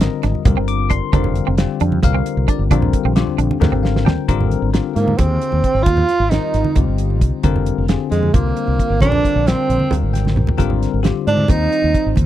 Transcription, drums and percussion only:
0.01 snare loud
0.01 closed hi-hat medium
0.01 low conga soft
0.23 snare soft
0.23 closed hi-hat medium
0.35 low conga soft
0.45 kick loud
0.45 closed hi-hat medium
0.45 low conga medium
0.68 closed hi-hat medium
0.80 low conga soft
0.90 kick medium
0.90 closed hi-hat medium
1.13 kick loud
1.13 closed hi-hat medium
1.13 high conga loud
1.24 low conga medium
1.35 closed hi-hat medium
1.58 snare loud
1.58 closed hi-hat medium
1.58 low conga soft
1.80 closed hi-hat medium
1.92 high conga medium
1.92 low conga soft
2.03 kick loud
2.03 closed hi-hat medium
2.03 low conga medium
2.26 closed hi-hat medium
2.37 low conga soft
2.48 kick medium
2.48 closed hi-hat medium
2.71 kick loud
2.71 closed hi-hat medium
2.71 high conga medium
2.71 low conga soft
2.82 low conga medium
2.93 kick medium
2.93 closed hi-hat medium
3.16 snare medium
3.16 closed hi-hat medium
3.28 low conga soft
3.39 closed hi-hat medium
3.51 high conga medium
3.51 low conga soft
3.62 snare medium
3.62 low conga medium
3.73 low conga soft
3.84 snare medium
3.84 low conga soft
3.96 snare medium
4.06 snare medium
4.06 low conga soft
4.18 low conga soft
4.29 kick loud
4.29 closed hi-hat medium
4.29 high conga medium
4.41 low conga medium
4.51 closed hi-hat medium
4.74 snare medium
4.74 closed hi-hat medium
4.74 low conga soft
4.96 closed hi-hat medium
5.08 high conga medium
5.08 low conga soft
5.19 kick loud
5.19 closed hi-hat medium
5.19 low conga medium
5.42 closed hi-hat medium
5.52 low conga soft
5.64 kick medium
5.64 closed hi-hat soft
5.86 kick loud
5.86 closed hi-hat medium
5.86 high conga loud
5.97 low conga medium
6.09 snare soft
6.09 closed hi-hat medium
6.31 snare medium
6.31 closed hi-hat medium
6.31 low conga soft
6.54 snare soft
6.54 closed hi-hat medium
6.64 high conga medium
6.64 low conga soft
6.75 kick loud
6.75 closed hi-hat medium
6.75 low conga medium
6.98 closed hi-hat medium
7.10 low conga soft
7.21 kick medium
7.21 closed hi-hat medium
7.43 kick medium
7.43 closed hi-hat medium
7.43 high conga medium
7.56 low conga medium
7.66 closed hi-hat medium
7.88 snare medium
7.88 closed hi-hat medium
8.12 snare soft
8.12 closed hi-hat medium
8.23 high conga medium
8.23 low conga soft
8.34 kick loud
8.34 closed hi-hat medium
8.34 low conga medium
8.57 closed hi-hat soft
8.67 low conga soft
8.79 kick medium
8.79 closed hi-hat medium
9.01 kick loud
9.01 closed hi-hat medium
9.01 high conga medium
9.01 low conga soft
9.12 low conga medium
9.25 kick medium
9.25 closed hi-hat soft
9.34 low conga soft
9.46 snare medium
9.46 closed hi-hat medium
9.46 low conga soft
9.70 closed hi-hat medium
9.80 high conga medium
9.80 low conga soft
9.91 closed hi-hat medium
9.91 low conga medium
10.14 snare soft
10.14 closed hi-hat medium
10.14 high conga medium
10.25 snare soft
10.25 high conga medium
10.36 mid tom medium
10.36 low conga medium
10.47 floor tom medium
10.47 low conga medium
10.58 kick loud
10.58 closed hi-hat medium
10.58 high conga medium
10.70 low conga medium
10.83 snare soft
10.83 closed hi-hat medium
11.04 snare medium
11.04 closed hi-hat medium
11.04 low conga soft
11.27 closed hi-hat medium
11.37 high conga medium
11.37 low conga soft
11.48 kick loud
11.48 closed hi-hat medium
11.48 low conga medium
11.72 closed hi-hat medium
11.82 low conga soft
11.94 kick medium
11.94 closed hi-hat medium
12.16 kick medium
12.16 closed hi-hat medium
12.16 high conga medium

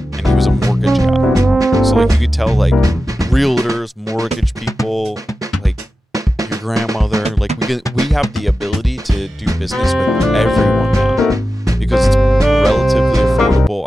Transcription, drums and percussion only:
0.12 snare soft
0.25 brush sweep soft
0.25 kick soft
0.25 snare soft
0.49 kick soft
0.62 kick soft
0.62 snare medium
0.62 hi-hat pedal medium
0.86 snare soft
0.98 brush sweep soft
0.98 kick soft
0.98 snare soft
1.35 kick soft
1.35 snare medium
1.35 hi-hat pedal medium
1.60 snare medium
1.72 brush sweep soft
1.72 kick soft
1.72 snare soft
2.09 kick soft
2.09 snare medium
2.09 hi-hat pedal medium
2.46 brush sweep soft
2.46 kick soft
2.46 snare soft
2.83 kick soft
2.83 snare medium
2.83 hi-hat pedal soft
3.07 snare soft
3.20 snare medium
3.32 kick medium
3.45 snare soft
3.57 snare loud
3.57 hi-hat pedal medium
3.69 snare loud
4.06 snare soft
4.18 snare medium
4.31 hi-hat pedal medium
4.31 high tom medium
4.43 kick medium
4.55 snare soft
4.67 mid tom loud
4.79 mid tom loud
5.04 hi-hat pedal medium
5.16 snare medium
5.28 mid tom soft
5.41 snare soft
5.53 floor tom loud
5.65 kick medium
5.78 snare soft
5.78 hi-hat pedal medium
6.14 snare medium
6.27 kick medium
6.39 snare medium
6.51 snare loud
6.51 hi-hat pedal medium
6.76 snare loud
6.88 snare loud
7.00 kick medium
7.13 snare loud
7.25 hi-hat pedal medium
7.25 high tom medium
7.37 kick medium
7.49 high tom loud
7.61 snare loud
7.85 mid tom medium
7.98 snare loud
7.98 hi-hat pedal medium
8.11 kick medium
8.23 mid tom loud
8.35 floor tom loud
8.48 kick medium
8.60 snare soft
8.73 floor tom loud
8.73 hi-hat pedal medium
8.85 kick medium
8.97 snare medium
9.09 brush sweep soft
9.09 kick medium
9.09 snare soft
9.09 crash medium
9.46 kick soft
9.46 snare medium
9.46 hi-hat pedal medium
9.70 snare soft
9.83 brush sweep medium
9.83 kick soft
9.83 snare soft
10.20 kick soft
10.20 snare soft
10.20 hi-hat pedal medium
10.56 brush sweep soft
10.56 kick soft
10.56 snare soft
10.93 kick soft
10.93 snare medium
10.93 hi-hat pedal medium
11.17 snare soft
11.30 brush sweep soft
11.30 kick soft
11.30 snare soft
11.67 kick soft
11.67 snare medium
11.67 hi-hat pedal soft
12.03 brush sweep soft
12.03 kick soft
12.03 snare soft
12.40 kick soft
12.40 snare medium
12.40 hi-hat pedal medium
12.64 snare medium
12.64 ride medium
12.77 brush sweep soft
13.13 kick soft
13.13 snare medium
13.13 hi-hat pedal soft
13.26 snare soft
13.38 snare soft
13.51 brush sweep soft
13.51 kick soft
13.51 snare soft

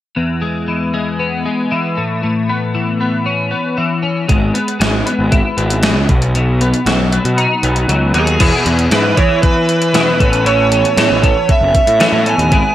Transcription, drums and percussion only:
4.29 kick medium
4.29 closed hi-hat medium
4.55 closed hi-hat medium
4.68 closed hi-hat medium
4.81 snare loud
4.81 closed hi-hat soft
5.07 closed hi-hat medium
5.32 kick loud
5.32 closed hi-hat medium
5.58 closed hi-hat medium
5.70 closed hi-hat medium
5.83 snare loud
5.83 closed hi-hat medium
6.09 kick medium
6.09 closed hi-hat soft
6.22 closed hi-hat soft
6.35 closed hi-hat medium
6.61 closed hi-hat medium
6.74 closed hi-hat soft
6.86 snare medium
6.86 closed hi-hat soft
7.12 closed hi-hat medium
7.25 closed hi-hat medium
7.38 closed hi-hat soft
7.63 closed hi-hat medium
7.76 closed hi-hat soft
7.89 closed hi-hat medium
8.14 closed hi-hat soft
8.27 closed hi-hat soft
8.40 kick medium
8.40 closed hi-hat medium
8.40 crash medium
8.66 closed hi-hat medium
8.79 closed hi-hat medium
8.91 snare medium
8.91 closed hi-hat medium
9.17 kick medium
9.17 closed hi-hat medium
9.43 kick medium
9.43 closed hi-hat soft
9.69 closed hi-hat medium
9.82 closed hi-hat medium
9.94 snare medium
9.94 closed hi-hat medium
10.20 kick medium
10.20 closed hi-hat medium
10.33 closed hi-hat medium
10.46 closed hi-hat medium
10.72 closed hi-hat medium
10.85 closed hi-hat medium
10.97 snare loud
10.97 closed hi-hat medium
11.23 kick medium
11.23 closed hi-hat medium
11.49 kick loud
11.49 closed hi-hat medium
11.75 kick medium
11.75 closed hi-hat medium
11.87 closed hi-hat medium
12.00 snare loud
12.00 closed hi-hat medium
12.26 closed hi-hat medium
12.39 closed hi-hat medium
12.52 kick medium
12.52 closed hi-hat medium

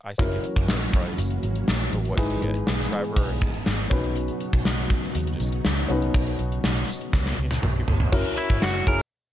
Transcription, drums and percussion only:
0.19 kick loud
0.19 closed hi-hat medium
0.32 closed hi-hat soft
0.44 closed hi-hat medium
0.56 kick medium
0.56 closed hi-hat soft
0.68 snare medium
0.81 closed hi-hat soft
0.93 kick medium
0.93 closed hi-hat medium
1.06 closed hi-hat soft
1.18 closed hi-hat medium
1.30 closed hi-hat soft
1.43 closed hi-hat medium
1.55 closed hi-hat soft
1.68 snare medium
1.81 closed hi-hat soft
1.93 closed hi-hat medium
2.05 closed hi-hat soft
2.18 kick loud
2.18 closed hi-hat medium
2.30 closed hi-hat soft
2.42 closed hi-hat medium
2.55 closed hi-hat soft
2.67 snare loud
2.80 closed hi-hat soft
2.92 closed hi-hat medium
3.04 closed hi-hat soft
3.16 kick medium
3.16 closed hi-hat medium
3.29 closed hi-hat soft
3.41 kick medium
3.41 closed hi-hat medium
3.54 closed hi-hat soft
3.66 snare medium
3.79 closed hi-hat soft
3.91 kick medium
3.91 closed hi-hat medium
4.04 closed hi-hat soft
4.16 closed hi-hat medium
4.28 closed hi-hat soft
4.40 closed hi-hat medium
4.53 kick medium
4.53 closed hi-hat soft
4.65 snare medium
4.78 closed hi-hat soft
4.90 kick medium
4.90 closed hi-hat medium
5.02 closed hi-hat soft
5.15 closed hi-hat medium
5.27 closed hi-hat soft
5.40 closed hi-hat medium
5.52 closed hi-hat soft
5.65 snare medium
5.77 closed hi-hat soft
5.90 closed hi-hat medium
6.02 closed hi-hat soft
6.14 kick medium
6.14 closed hi-hat medium
6.27 closed hi-hat soft
6.39 closed hi-hat medium
6.52 closed hi-hat medium
6.64 snare loud
6.76 closed hi-hat soft
6.89 closed hi-hat medium
7.01 closed hi-hat soft
7.13 kick medium
7.13 snare soft
7.26 snare soft
7.51 high tom medium
7.63 mid tom medium
7.88 floor tom medium
8.00 floor tom medium
8.12 kick loud
8.12 crash medium
8.25 closed hi-hat soft
8.37 closed hi-hat medium
8.50 kick medium
8.50 closed hi-hat medium
8.62 snare loud
8.75 closed hi-hat soft
8.87 kick medium
8.87 closed hi-hat medium

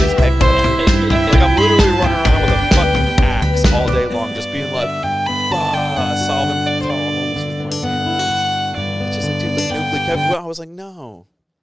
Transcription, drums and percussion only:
0.18 floor tom medium
0.41 kick loud
0.41 floor tom loud
0.64 floor tom medium
0.87 kick loud
0.87 snare loud
0.87 tambourine medium
1.10 floor tom medium
1.33 kick loud
1.33 floor tom loud
1.79 kick loud
1.79 snare loud
1.79 tambourine medium
2.02 floor tom medium
2.25 kick loud
2.25 floor tom loud
2.48 floor tom medium
2.71 kick loud
2.71 snare loud
2.71 tambourine medium
2.95 floor tom medium
3.18 kick loud
3.18 floor tom loud
3.64 kick loud
3.64 snare loud
3.64 tambourine medium
3.88 floor tom medium

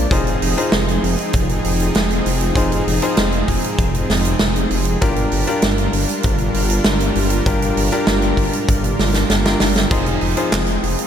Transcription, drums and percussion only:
0.11 kick loud
0.11 closed hi-hat medium
0.27 closed hi-hat soft
0.42 open hi-hat medium
0.58 closed hi-hat medium
0.72 snare loud
0.72 closed hi-hat medium
0.88 closed hi-hat soft
1.04 open hi-hat medium
1.19 closed hi-hat medium
1.33 kick loud
1.33 closed hi-hat medium
1.49 closed hi-hat soft
1.64 open hi-hat medium
1.80 closed hi-hat medium
1.95 snare loud
1.95 closed hi-hat medium
2.11 closed hi-hat soft
2.26 open hi-hat medium
2.41 closed hi-hat medium
2.55 kick loud
2.55 closed hi-hat medium
2.72 closed hi-hat soft
2.88 open hi-hat medium
3.02 closed hi-hat medium
3.17 snare loud
3.17 closed hi-hat medium
3.32 closed hi-hat soft
3.48 kick medium
3.48 open hi-hat medium
3.64 closed hi-hat medium
3.79 kick loud
3.79 closed hi-hat medium
3.94 closed hi-hat soft
4.10 snare medium
4.10 open hi-hat medium
4.25 closed hi-hat medium
4.39 snare loud
4.39 closed hi-hat medium
4.56 closed hi-hat soft
4.71 open hi-hat medium
4.85 closed hi-hat medium
5.01 kick loud
5.01 closed hi-hat medium
5.16 closed hi-hat soft
5.32 open hi-hat medium
5.47 closed hi-hat medium
5.62 snare loud
5.62 closed hi-hat medium
5.78 closed hi-hat soft
5.93 open hi-hat medium
6.09 closed hi-hat medium
6.23 kick loud
6.23 closed hi-hat medium
6.38 closed hi-hat soft
6.54 open hi-hat medium
6.70 closed hi-hat medium
6.84 snare loud
6.84 closed hi-hat medium
7.00 closed hi-hat soft
7.15 open hi-hat medium
7.30 closed hi-hat medium
7.46 kick loud
7.46 closed hi-hat medium
7.62 closed hi-hat soft
7.77 open hi-hat medium
7.92 closed hi-hat medium
8.07 snare loud
8.07 closed hi-hat medium
8.22 closed hi-hat soft
8.37 kick medium
8.37 open hi-hat medium
8.53 closed hi-hat medium
8.69 kick loud
8.69 closed hi-hat medium
8.84 closed hi-hat soft
8.99 snare medium
8.99 open hi-hat medium
9.14 snare medium
9.14 closed hi-hat medium
9.30 snare medium
9.30 closed hi-hat medium
9.45 snare medium
9.45 closed hi-hat soft
9.60 snare medium
9.60 open hi-hat medium
9.76 snare medium
9.76 closed hi-hat medium
9.91 kick loud
9.91 closed hi-hat medium
9.91 crash medium
10.06 closed hi-hat soft
10.21 open hi-hat medium
10.37 closed hi-hat medium
10.52 snare loud
10.52 clap medium
10.52 closed hi-hat medium
10.67 closed hi-hat soft
10.84 open hi-hat medium
10.99 closed hi-hat medium

